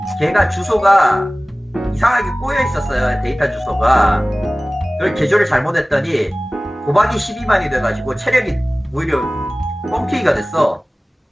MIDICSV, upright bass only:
0, 0, Header, 1, 3, 480
1, 0, Start_track
1, 0, Tempo, 368324
1, 29, Time_signature, 4, 2, 24, 8
1, 13895, End_track
2, 0, Start_track
2, 0, Title_t, "Upright bass"
2, 0, Program_c, 0, 32
2, 29, Note_on_c, 0, 42, 86
2, 321, Note_off_c, 0, 42, 0
2, 507, Note_on_c, 0, 41, 87
2, 971, Note_off_c, 0, 41, 0
2, 984, Note_on_c, 0, 39, 79
2, 1278, Note_off_c, 0, 39, 0
2, 1447, Note_on_c, 0, 37, 89
2, 1920, Note_off_c, 0, 37, 0
2, 1933, Note_on_c, 0, 34, 82
2, 2393, Note_off_c, 0, 34, 0
2, 2401, Note_on_c, 0, 32, 85
2, 2704, Note_off_c, 0, 32, 0
2, 2878, Note_on_c, 0, 30, 77
2, 3354, Note_off_c, 0, 30, 0
2, 3368, Note_on_c, 0, 29, 96
2, 3832, Note_off_c, 0, 29, 0
2, 3840, Note_on_c, 0, 32, 88
2, 4315, Note_off_c, 0, 32, 0
2, 4324, Note_on_c, 0, 34, 89
2, 4796, Note_off_c, 0, 34, 0
2, 4817, Note_on_c, 0, 36, 81
2, 5283, Note_off_c, 0, 36, 0
2, 5292, Note_on_c, 0, 32, 99
2, 5760, Note_off_c, 0, 32, 0
2, 5776, Note_on_c, 0, 37, 86
2, 6242, Note_off_c, 0, 37, 0
2, 6263, Note_on_c, 0, 41, 91
2, 6725, Note_off_c, 0, 41, 0
2, 6747, Note_on_c, 0, 44, 80
2, 7208, Note_off_c, 0, 44, 0
2, 7221, Note_on_c, 0, 48, 92
2, 7512, Note_off_c, 0, 48, 0
2, 7697, Note_on_c, 0, 44, 80
2, 8163, Note_off_c, 0, 44, 0
2, 8173, Note_on_c, 0, 42, 83
2, 8469, Note_off_c, 0, 42, 0
2, 8659, Note_on_c, 0, 41, 74
2, 9124, Note_off_c, 0, 41, 0
2, 9147, Note_on_c, 0, 37, 87
2, 9437, Note_off_c, 0, 37, 0
2, 9622, Note_on_c, 0, 30, 79
2, 10087, Note_off_c, 0, 30, 0
2, 10114, Note_on_c, 0, 32, 83
2, 10574, Note_off_c, 0, 32, 0
2, 10580, Note_on_c, 0, 34, 78
2, 11041, Note_off_c, 0, 34, 0
2, 11048, Note_on_c, 0, 35, 85
2, 11521, Note_off_c, 0, 35, 0
2, 11529, Note_on_c, 0, 37, 78
2, 12002, Note_off_c, 0, 37, 0
2, 12019, Note_on_c, 0, 39, 89
2, 12171, Note_off_c, 0, 39, 0
2, 12171, Note_on_c, 0, 37, 50
2, 12338, Note_off_c, 0, 37, 0
2, 12344, Note_on_c, 0, 35, 64
2, 12493, Note_off_c, 0, 35, 0
2, 12505, Note_on_c, 0, 41, 77
2, 12972, Note_off_c, 0, 41, 0
2, 12983, Note_on_c, 0, 42, 87
2, 13451, Note_off_c, 0, 42, 0
2, 13467, Note_on_c, 0, 44, 82
2, 13895, Note_off_c, 0, 44, 0
2, 13895, End_track
3, 0, Start_track
3, 0, Title_t, "Muted upright bass strokes"
3, 356, Note_on_c, 9, 29, 36
3, 487, Note_off_c, 9, 29, 0
3, 1291, Note_on_c, 9, 29, 38
3, 1421, Note_off_c, 9, 29, 0
3, 2715, Note_on_c, 9, 29, 38
3, 2846, Note_off_c, 9, 29, 0
3, 7540, Note_on_c, 9, 29, 37
3, 7671, Note_off_c, 9, 29, 0
3, 8490, Note_on_c, 9, 29, 39
3, 8621, Note_off_c, 9, 29, 0
3, 9466, Note_on_c, 9, 29, 37
3, 9597, Note_off_c, 9, 29, 0
3, 13895, End_track
0, 0, End_of_file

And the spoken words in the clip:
걔가 주소가 이상하게 꼬여 있었어요 데이터 주소가 그걸 개조를 잘못했더니 고박이 12만이 돼가지고 체력이 오히려 뻥튀기가 됐어